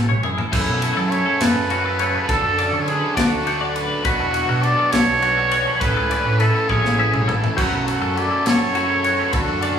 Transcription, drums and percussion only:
0.09 mid tom
0.23 floor tom
0.38 floor tom
0.53 kick, crash
0.82 ride
1.12 ride
1.41 snare, ride
1.70 ride
1.99 ride
2.29 kick, ride
2.58 ride
2.88 ride
3.17 kick, snare, ride
3.47 ride
3.76 ride
4.05 kick, ride
4.34 ride
4.63 ride
4.92 snare, ride
5.22 ride
5.51 ride
5.81 kick, ride
6.11 ride
6.40 ride
6.69 kick, high tom
6.85 snare
7.14 mid tom
7.29 floor tom
7.44 floor tom
7.58 kick, crash
7.88 ride
8.17 ride
8.46 snare, ride
8.75 ride
9.04 ride
9.33 kick, ride
9.62 ride

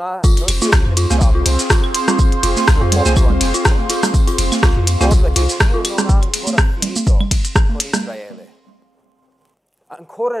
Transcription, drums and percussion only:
0.24 kick, tambourine, shaker
0.37 closed hi-hat
0.48 closed hi-hat, ride, tambourine, claves
0.62 snare, high conga, shaker
0.72 kick, cross-stick, snare, tambourine, shaker
0.97 closed hi-hat, ride, tambourine
1.10 snare, high conga, shaker
1.21 kick, tambourine, shaker
1.46 closed hi-hat, ride, tambourine
1.59 snare, closed hi-hat, shaker
1.70 kick, cross-stick, snare, tambourine, shaker
1.84 claves
1.95 closed hi-hat, ride, tambourine
2.08 cross-stick, low conga, shaker
2.19 kick, tambourine, shaker
2.32 closed hi-hat
2.43 closed hi-hat, ride, tambourine
2.56 snare, high conga, shaker
2.67 kick, cross-stick, snare, tambourine, shaker
2.92 closed hi-hat, ride, tambourine, low conga
3.05 snare, high conga, shaker
3.16 kick, tambourine, claves, shaker
3.30 low conga
3.41 snare, closed hi-hat, ride, tambourine
3.54 closed hi-hat, shaker
3.65 kick, cross-stick, snare, tambourine, shaker
3.79 high conga
3.89 snare, closed hi-hat, ride, tambourine
4.03 cross-stick, closed hi-hat, high conga, low conga, shaker
4.14 kick, tambourine, shaker
4.27 closed hi-hat
4.38 closed hi-hat, ride, tambourine
4.52 snare, high conga, claves, shaker
4.63 kick, cross-stick, snare, tambourine, shaker
4.87 closed hi-hat, ride, tambourine
5.01 snare, high conga, shaker
5.11 kick, tambourine, shaker
5.36 closed hi-hat, ride, tambourine
5.49 snare, closed hi-hat, shaker
5.60 kick, cross-stick, snare, tambourine, shaker
5.85 closed hi-hat, ride, tambourine, claves
5.98 cross-stick, low conga, shaker
6.09 kick, shaker
6.23 closed hi-hat
6.34 closed hi-hat, ride
6.47 high conga, shaker
6.58 kick, cross-stick, shaker
6.82 closed hi-hat, ride, low conga
6.96 high conga, shaker
7.07 kick, shaker
7.21 low conga, claves
7.31 kick, closed hi-hat, ride
7.45 closed hi-hat, shaker
7.56 kick, cross-stick, shaker
7.69 high conga
7.80 closed hi-hat, ride
7.93 cross-stick, high conga, low conga, shaker

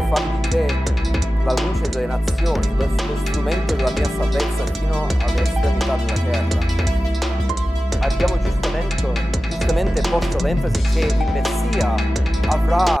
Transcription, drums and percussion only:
0.16 snare, closed hi-hat
0.44 closed hi-hat, struck metal
0.52 closed hi-hat
0.69 struck metal
0.87 kick, closed hi-hat
0.97 struck metal
1.05 tambourine
1.14 kick, struck metal
1.22 closed hi-hat
1.50 tambourine
1.57 snare, closed hi-hat
1.85 kick, closed hi-hat
1.93 closed hi-hat
2.28 kick, closed hi-hat
2.38 struck metal
2.46 tambourine
2.55 kick
2.63 closed hi-hat
2.81 kick
2.99 snare, closed hi-hat
3.26 closed hi-hat, struck metal
3.34 closed hi-hat
3.52 struck metal
3.69 kick, closed hi-hat
3.79 struck metal
3.87 tambourine
3.97 kick, closed hi-hat, struck metal
4.05 closed hi-hat
4.32 tambourine
4.40 snare, closed hi-hat
4.67 kick, closed hi-hat
4.75 closed hi-hat
5.10 kick, closed hi-hat
5.20 struck metal
5.28 tambourine
5.38 kick, struck metal
5.46 closed hi-hat
5.63 kick
5.81 snare, closed hi-hat
6.09 closed hi-hat, struck metal
6.16 closed hi-hat
6.34 struck metal
6.51 kick, closed hi-hat
6.62 struck metal
6.69 tambourine
6.79 kick, struck metal
6.87 closed hi-hat
7.14 tambourine
7.22 snare, closed hi-hat
7.49 kick, closed hi-hat
7.57 closed hi-hat
7.92 kick, closed hi-hat
8.03 struck metal
8.10 tambourine
8.20 kick, struck metal
8.28 closed hi-hat
8.45 kick
8.63 snare, closed hi-hat
8.91 closed hi-hat, struck metal
8.98 closed hi-hat
9.16 struck metal
9.34 kick, closed hi-hat
9.44 struck metal
9.51 tambourine
9.61 kick, closed hi-hat, tambourine, struck metal
9.69 closed hi-hat
9.87 kick
9.97 closed hi-hat, tambourine
9.99 tambourine
10.01 tambourine
10.03 snare, closed hi-hat, tambourine
10.22 snare
10.32 kick, closed hi-hat
10.40 closed hi-hat, high tom
10.50 high tom
10.57 mid tom
10.67 mid tom
10.75 kick, closed hi-hat, crash
10.85 struck metal
10.92 tambourine
11.02 kick, struck metal
11.10 closed hi-hat
11.28 kick
11.45 snare, closed hi-hat
11.73 closed hi-hat, struck metal
11.81 closed hi-hat
11.98 struck metal
12.16 kick, closed hi-hat
12.26 struck metal
12.34 tambourine
12.44 kick, struck metal
12.52 closed hi-hat
12.79 tambourine
12.87 snare, closed hi-hat

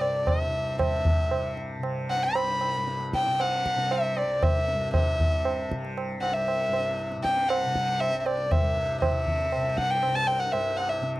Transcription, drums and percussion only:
0.01 tabla na
0.27 tabla na, tabla ge
0.53 tabla te
0.79 tabla na, tabla ge
1.05 tabla ge
1.31 tabla na
1.57 tabla te
1.83 tabla na
2.10 tabla na
2.35 tabla na
2.61 tabla na
2.88 tabla te
3.01 tabla te
3.13 tabla ke
3.27 tabla te
3.40 tabla na
3.66 tabla ke
3.78 tabla te
3.91 tabla na
4.17 tabla na
4.43 tabla na, tabla ge
4.68 tabla te
4.94 tabla na, tabla ge
5.20 tabla ge
5.45 tabla na
5.71 tabla ke
5.85 tabla te
5.98 tabla na
6.23 tabla na
6.48 tabla na
6.73 tabla na
6.99 tabla te
7.12 tabla te
7.25 tabla ke
7.37 tabla te
7.50 tabla na
7.75 tabla ke
7.88 tabla te
8.01 tabla na
8.26 tabla na
8.52 tabla na, tabla ge
8.77 tabla te
9.02 tabla na, tabla ge
9.27 tabla ge
9.52 tabla na
9.78 tabla ke
9.90 tabla te
10.03 tabla na
10.28 tabla na
10.53 tabla na
10.79 tabla na
11.03 tabla te
11.16 tabla te

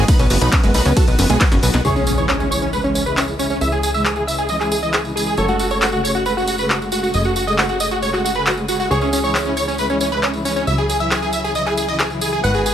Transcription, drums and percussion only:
0.08 kick, closed hi-hat, ride, tambourine
0.19 closed hi-hat, tambourine
0.30 open hi-hat, tambourine
0.41 closed hi-hat, tambourine
0.52 kick, clap, closed hi-hat, ride, tambourine
0.63 closed hi-hat, tambourine
0.74 open hi-hat, tambourine
0.85 closed hi-hat, tambourine
0.97 kick, closed hi-hat, ride, tambourine
1.08 closed hi-hat, tambourine
1.19 open hi-hat, tambourine
1.29 closed hi-hat, tambourine
1.41 kick, snare, clap, closed hi-hat, ride, tambourine
1.52 snare, closed hi-hat, tambourine
1.63 open hi-hat, tambourine
1.73 snare, closed hi-hat, tambourine
1.85 tambourine
1.96 tambourine
2.07 tambourine
2.18 tambourine
2.29 clap, tambourine
2.40 tambourine
2.52 tambourine
2.73 tambourine
2.84 tambourine
2.95 tambourine
3.06 tambourine
3.17 clap, tambourine
3.28 tambourine
3.39 tambourine
3.50 tambourine
3.61 tambourine
3.72 tambourine
3.83 tambourine
3.94 tambourine
4.05 clap, tambourine
4.16 tambourine
4.28 tambourine
4.38 tambourine
4.49 tambourine
4.61 clap, tambourine
4.72 tambourine
4.83 tambourine
4.93 clap, tambourine
5.05 tambourine
5.17 tambourine
5.26 tambourine
5.37 tambourine
5.48 tambourine
5.59 tambourine
5.71 tambourine
5.82 clap, tambourine
5.92 tambourine
6.05 tambourine
6.26 tambourine
6.38 tambourine
6.47 tambourine
6.58 tambourine
6.70 clap, tambourine
6.82 tambourine
6.92 tambourine
7.04 tambourine
7.14 tambourine
7.25 tambourine
7.36 tambourine
7.48 tambourine
7.58 clap, tambourine
7.69 tambourine
7.80 tambourine
7.91 tambourine
8.02 tambourine
8.13 clap, tambourine
8.26 tambourine
8.35 tambourine
8.46 clap, tambourine
8.57 tambourine
8.68 tambourine
8.80 tambourine
8.91 tambourine
9.01 tambourine
9.13 tambourine
9.24 tambourine
9.35 clap, tambourine
9.45 tambourine
9.57 tambourine
9.68 tambourine
9.78 tambourine
9.90 tambourine
10.01 tambourine
10.12 tambourine
10.23 clap, tambourine
10.34 tambourine
10.45 tambourine
10.56 tambourine
10.67 tambourine
10.78 tambourine
10.90 tambourine
11.00 tambourine
11.11 clap, tambourine
11.23 tambourine
11.33 tambourine
11.45 tambourine
11.55 tambourine
11.66 clap, tambourine
11.77 tambourine
11.88 tambourine
11.99 clap, tambourine
12.10 tambourine
12.21 tambourine
12.33 tambourine
12.44 tambourine
12.54 tambourine
12.66 tambourine

